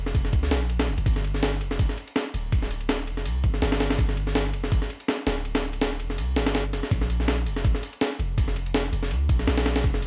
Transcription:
Already playing: 808-style bass F1
0.06 snare
0.15 808-style bass F1, kick, ride
0.25 snare
0.33 808-style bass D2, kick, ride
0.43 snare
0.51 808-style bass A#1, snare, ride
0.70 ride
0.79 snare, ride
0.88 808-style bass F1
0.98 808-style bass F1, ride
1.06 808-style bass G1, kick, ride
1.16 snare
1.24 ride
1.34 snare
1.43 snare, ride
1.61 808-style bass F1, ride
1.71 snare
1.79 808-style bass G1, kick, ride
1.89 snare
1.98 ride
2.08 ride
2.16 snare, ride
2.34 808-style bass D1, ride
2.52 kick, ride
2.62 snare
2.71 ride
2.81 ride
2.89 snare, ride
3.07 808-style bass F1, ride
3.17 snare
3.25 808-style bass C2, ride
3.44 808-style bass G1, kick, ride
3.54 snare
3.62 808-style bass G1, snare, ride
3.72 snare, ride
3.80 snare, ride
3.90 snare, ride
3.99 808-style bass G1, kick, ride
4.09 snare
4.17 ride
4.27 snare
4.35 snare, ride
4.54 808-style bass F1, ride
4.64 snare
4.72 808-style bass G1, kick, ride
4.82 snare
4.90 ride
5.00 ride
5.08 snare, ride
5.27 808-style bass D1, snare, ride
5.45 ride
5.55 snare, ride
5.73 ride
5.81 snare, ride
6.00 808-style bass F1, ride
6.10 snare
6.18 808-style bass C2, ride
6.36 808-style bass G1, snare, ride
6.46 snare, ride
6.55 snare, ride
6.73 808-style bass F1, snare, ride
6.83 snare
6.91 808-style bass A#1, kick, ride
7.01 snare
7.10 ride
7.20 snare
7.28 snare, ride
7.46 808-style bass F1, ride
7.56 snare
7.65 808-style bass A#1, kick, ride
7.75 snare
7.83 ride
7.93 ride
8.01 snare, ride
8.19 808-style bass F1, ride
8.38 kick, ride
8.48 snare
8.56 ride
8.66 ride
8.74 snare, ride
8.93 808-style bass F1, ride
9.03 snare
9.11 808-style bass D2, ride
9.29 808-style bass A#1, kick, ride
9.39 snare
9.47 808-style bass A#1, snare, ride
9.58 snare, ride
9.66 snare, ride
9.76 snare, ride
9.84 808-style bass F1, kick, ride
9.94 snare
10.02 ride

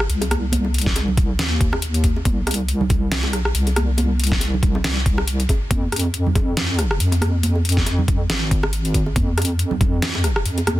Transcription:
0.00 cross-stick
0.10 wobble bass C2, closed hi-hat
0.21 closed hi-hat, high bongo
0.31 cross-stick, closed hi-hat, high conga
0.52 closed hi-hat, high conga
0.65 high bongo
0.74 closed hi-hat
0.78 closed hi-hat
0.82 closed hi-hat
0.86 kick, snare
0.96 closed hi-hat, high bongo
1.08 low conga
1.17 kick, closed hi-hat, low conga
1.39 wobble bass D#2, snare, closed hi-hat, high bongo
1.61 kick, closed hi-hat
1.73 cross-stick, high bongo
1.82 closed hi-hat
1.94 closed hi-hat
2.04 kick, closed hi-hat
2.16 high bongo
2.25 wobble bass C2, kick, closed hi-hat, high conga
2.47 cross-stick, closed hi-hat, high bongo
2.51 closed hi-hat
2.54 closed hi-hat
2.69 closed hi-hat
2.81 low conga
2.90 wobble bass C2, kick, closed hi-hat, high bongo, low conga
3.12 snare, closed hi-hat
3.23 high bongo
3.33 wobble bass B1, cross-stick, closed hi-hat
3.45 cross-stick
3.55 wobble bass C2, closed hi-hat
3.67 closed hi-hat, high bongo
3.76 cross-stick, closed hi-hat, high conga
3.97 closed hi-hat, high bongo, high conga
4.20 closed hi-hat
4.24 closed hi-hat
4.27 closed hi-hat
4.32 kick, snare
4.40 closed hi-hat, high bongo
4.54 low conga
4.63 kick, closed hi-hat, low conga
4.75 high bongo
4.84 wobble bass C2, snare, closed hi-hat
5.06 kick, closed hi-hat
5.18 cross-stick, high bongo
5.28 closed hi-hat
5.40 closed hi-hat
5.49 kick, closed hi-hat, high bongo
5.71 wobble bass F2, kick, closed hi-hat, high conga
5.92 cross-stick, closed hi-hat
5.96 closed hi-hat
6.00 closed hi-hat
6.04 high bongo
6.14 closed hi-hat
6.27 low conga
6.35 wobble bass F2, kick, closed hi-hat, high bongo, low conga
6.57 snare, closed hi-hat
6.79 cross-stick, closed hi-hat, high bongo
6.91 cross-stick
7.00 wobble bass F2, closed hi-hat
7.12 closed hi-hat, high bongo
7.21 cross-stick, closed hi-hat, high conga
7.43 closed hi-hat, high conga
7.56 high bongo
7.65 closed hi-hat
7.69 closed hi-hat
7.72 closed hi-hat
7.77 kick, snare
7.86 closed hi-hat, high bongo
7.99 low conga
8.08 kick, closed hi-hat, low conga
8.30 wobble bass G#1, snare, closed hi-hat, high bongo
8.51 kick, closed hi-hat
8.63 cross-stick, high bongo
8.73 closed hi-hat
8.85 closed hi-hat
8.94 kick, closed hi-hat
9.06 high bongo
9.16 wobble bass F2, kick, closed hi-hat, high conga
9.38 cross-stick, closed hi-hat, high bongo
9.42 closed hi-hat
9.45 closed hi-hat
9.59 closed hi-hat
9.71 low conga
9.81 wobble bass F2, kick, closed hi-hat, high bongo, low conga
10.02 snare, closed hi-hat
10.15 high bongo
10.24 cross-stick, closed hi-hat
10.36 cross-stick
10.45 wobble bass F2, closed hi-hat
10.58 closed hi-hat, high bongo
10.67 cross-stick, closed hi-hat, high conga

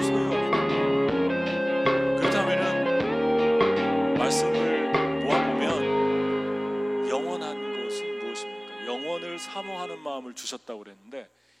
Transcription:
Already playing: fingered electric bass C#2, clean electric guitar C#3 F3 G#3 C#4, electric slide guitar G4
0.31 clean electric guitar C#3 F3 G#3 C#4, electric slide guitar G#4, closed hi-hat
0.52 fingered electric bass D#2, clean electric guitar G#3 C#4, cross-stick
0.56 clean electric guitar F3
0.69 clean electric guitar C#3 F3 G#3 C#4, closed hi-hat
1.08 fingered electric bass F2, clean electric guitar C#3 F3 G#3 C#4, electric slide guitar A#4, kick, closed hi-hat
1.29 clean electric guitar G#3 C#4, electric slide guitar C5
1.33 clean electric guitar F3
1.46 closed hi-hat
1.67 clean electric guitar F3 G#3 C#4
1.85 fingered electric bass C#2, cross-stick, closed hi-hat
2.22 clean electric guitar C#3 F3 G#3 C#4, electric slide guitar C#5, cross-stick, closed hi-hat
2.47 electric slide guitar C#5
2.61 clean electric guitar C#3 F3 G#3, closed hi-hat
2.65 clean electric guitar C#4
2.81 clean electric guitar F3 G#3 C#4
2.86 electric slide guitar C5
2.99 fingered electric bass D#2, clean electric guitar D#3 A#3 C#4 G4, kick, closed hi-hat
3.04 electric slide guitar A#4
3.37 clean electric guitar D#3 A#3 C#4 G4, closed hi-hat
3.59 fingered electric bass G2, clean electric guitar A#3 C#4 G4, cross-stick
3.76 clean electric guitar D#3 A#3 C#4 G4, closed hi-hat
4.14 fingered electric bass D#2, clean electric guitar D#3 A#3 C#4 G4, kick, closed hi-hat
4.35 clean electric guitar A#3 C#4 G4
4.51 clean electric guitar D#3 A#3 C#4 G4, closed hi-hat
4.73 clean electric guitar A#3 C#4 G4
4.93 fingered electric bass D#2, cross-stick, closed hi-hat
5.29 clean electric guitar D#3 A#3 C#4 G4, cross-stick, closed hi-hat
5.61 clean electric guitar G#3
5.70 fingered electric bass G#1, clean electric guitar C4, electric slide guitar G#4, kick, ride
5.83 clean electric guitar A#4

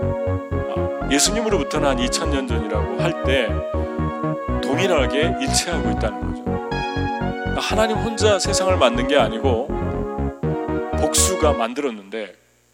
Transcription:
Already playing: analog polysynth A#3 C#4 F#4 A#4
0.02 analog synth bass F#1, analog synth lead C#5
0.27 analog synth bass F#2
0.51 analog synth bass F1, analog polysynth G#3 C#4 F4 G#4, analog synth lead C#5
0.76 analog synth bass F2, analog polysynth G#3 C#4 F4 G#4
1.01 analog synth bass F1, analog synth lead F5
1.26 analog synth bass F1, analog synth lead D#5
1.51 analog synth bass F1, analog synth lead C#5
1.75 analog synth bass F1, analog polysynth G#3 C#4 F4 G#4
1.88 analog synth bass F1
2.00 analog synth bass F1, analog synth lead C#5
2.25 analog synth bass C#2
2.50 analog synth bass D#2, analog polysynth A#3 D#4 F#4 A#4
2.74 analog synth bass D#2, analog polysynth A#3 D#4 F#4 C#5
2.99 analog synth bass D#2, analog synth lead D#5
3.24 analog synth bass D#2, analog synth lead C#5
3.49 analog synth bass D#2, analog synth lead D#5
3.74 analog synth bass D#2, analog polysynth A#3 D#4 F#4 A#4, analog synth lead C#5
3.98 analog synth bass D#2, analog synth lead C#5
4.23 analog synth bass D#3, analog synth lead C#5
4.48 analog synth bass B1, analog polysynth B3 D#4 F#4 B4
4.73 analog synth bass B2, analog polysynth B3 D#4 F#4 B4
4.85 analog synth lead D#5
4.98 analog synth bass B1
5.22 analog synth bass B1, analog synth lead F5
5.47 analog synth bass B1, analog synth lead F#5
5.72 analog synth bass B1, analog polysynth B3 D#4 F#4 B4
5.84 analog synth bass B1
5.97 analog synth bass B1
6.22 analog synth bass F1
6.46 analog synth bass F#1, analog polysynth A#3 C#4 F#4 A#4
6.71 analog synth bass F#1, analog polysynth A#3 C#4 F#4 A#4, analog synth lead G#5
6.96 analog synth bass F#1
7.21 analog synth bass F#1, analog synth lead F#5
7.46 analog synth bass F#1
7.70 analog synth bass F#1, analog polysynth A#3 C#4 F#4 A#4, analog synth lead F#5
7.95 analog synth bass F#1, analog synth lead G#5
8.20 analog synth bass F#2, analog synth lead F#5
8.45 analog synth bass F1, analog polysynth G#3 C#4 F4 G#4, analog synth lead C#5
8.70 analog synth bass F2, analog polysynth G#3 C#4 F4 G#4
8.94 analog synth bass F1
9.19 analog synth bass F1
9.44 analog synth bass F1
9.69 analog synth bass F1, analog polysynth G#3 C#4 F4 G#4
9.81 analog synth bass F1
9.94 analog synth bass F1
10.18 analog synth bass C#2
10.43 analog synth bass D#2, analog polysynth A#3 D#4 F#4 A#4
10.68 analog synth bass D#2, analog polysynth A#3 D#4 F#4 A#4
10.93 analog synth bass D#2, analog synth lead D#5
11.18 analog synth bass D#2, analog synth lead C#5
11.42 analog synth bass D#2

